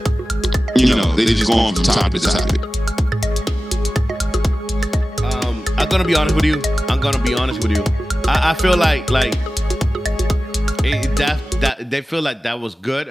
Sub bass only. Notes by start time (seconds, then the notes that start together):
0.30 G#1
0.44 G#1
0.79 G#1
1.27 G#1
1.76 G#1
2.25 G#1
2.39 G#1
2.74 G#1
3.23 G#1
3.71 G#1
4.20 G#1
4.34 G#1
4.69 G#1
5.18 G#1
5.66 G#1
6.15 G#1
6.29 G#1
6.64 G#1
7.13 G#1
7.62 D#2
8.10 G#1
8.24 G#1
8.59 G#1
9.08 G#1
9.57 G#1
10.06 G#1
10.19 G#1
10.54 G#1
11.03 G#1
11.52 G#1